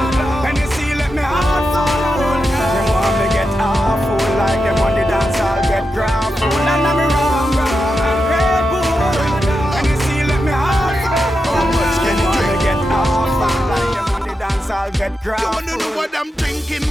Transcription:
Already playing: C2 G2 C3 G3 C4
0.02 G3
1.30 F1 F3 D4
1.73 F3
2.15 F1 F3 C4
2.58 F3 A3
3.02 A3
3.45 G3
3.85 F1 C3 A3
4.28 F3
4.70 F1 F3
5.13 F3
5.56 G5
5.99 D5
6.42 C2 C3 D4
6.85 G3
7.27 C2 C3 C4
7.71 G3 A3
8.97 C2 G2 G3
9.40 G3
9.82 C2 C3
10.26 G3
10.68 G5
10.91 F5
11.11 E5
11.54 F1 F3
11.58 E4
11.96 F3
12.38 F1 F3 D4
12.81 F3 C4
13.26 C4
13.68 A#3

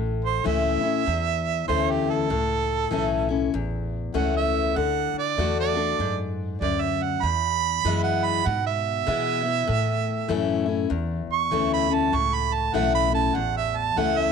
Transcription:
Already playing: A1 A2
0.25 C5
0.44 C#2 E3 A3 C#4 E4 E5
0.81 C#4 E4, muted upright bass stroke
1.06 E2
1.68 D2 E3 A3 C#4 E4 C5
1.90 G4
2.10 A4
2.30 C#2 A2
2.91 B1 E3 A3 C#4 E4
3.29 C#4 E4
3.54 A1 E2
4.14 C#2 E3 A3 C#4 E4 F#5
4.37 E5
4.76 D2 D3 F#5
5.13 muted upright bass stroke
5.18 D5
5.38 E2 D3 A3 D4 F#4
5.60 D5
5.75 D4 F#4
5.99 F#2 G#2
6.61 D2 F#2 D5
6.81 E5
7.03 F#5
7.23 E2 B5
7.85 F#2 E3 G#3 B3 E4
8.03 F#5
8.25 B5
8.46 G#2 B2 F#5
8.66 E5
9.06 B2 E3 G#3 B3 E4
9.43 B3 E4
9.67 A2
10.28 F#2 E3 A3 C#4 E4
10.66 C#4 E4
10.90 E2
11.27 muted upright bass stroke
11.33 C#6
11.51 D2 E3 A3 C#4 E4
11.73 B5
11.88 C#4 E4
11.94 A5
12.12 C#2 A2 C#6
12.34 B5
12.54 A5
12.73 B1 E3 A3 C#4 E4 F#5
12.95 B5
13.10 C#4 E4
13.14 A5
13.35 A1 E2 F#5
13.57 E5
13.77 A5
13.96 C#2 E3 A3 C#4 E4 F#5
14.18 E5

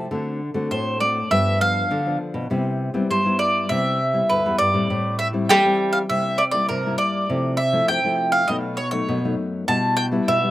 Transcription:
0.11 D3 A3 C4 F#4
0.54 D3 A3 C4 F#4
0.71 A2 C5
1.00 A3 C4 F#4 D5
1.31 G2 F3 B3 D4 E5
1.60 F3 B3 D4 F5
1.91 D3
2.06 F3 B3 D4
2.34 B2
2.50 C3 G3 B3 E4
2.94 G3 B3 C4 E4
3.10 G2 G3 C5
3.25 G3 B3 E4
3.39 D5
3.69 C3 G3 B3 E4 E5
4.13 G3 B3 E4
4.29 D2 G2 B4
4.45 E2 G3 B3 E4
4.58 G2 D5
4.74 A2 G3 C4 E4
4.90 A2
5.19 E5
5.33 G3 C4 E4
5.49 E3 G3 G5
5.65 G3 C4 E4
5.93 F5
6.09 C3 G3 A#3 E4 E5
6.38 D5
6.52 G3 A#3 E4 D5
6.69 G2 C3 A#4
6.86 G3 A#3 E4
6.98 D5
7.30 C3 F3 A3 E4
7.57 E5
7.73 F3 A3 E4
7.88 C3 G5
8.04 F3 A3 E4
8.32 F5
8.48 B2 F#3 A3 D#4 D#5
8.77 C#5
8.91 F#3 A3 D#4 C#5
9.08 F#2 B2
9.24 F#3 A3 D#4
9.68 B2 G3 B3 E4 A5
9.97 G5
10.11 G3 B3 E4
10.28 B2 E5
10.43 G3 B3 E4

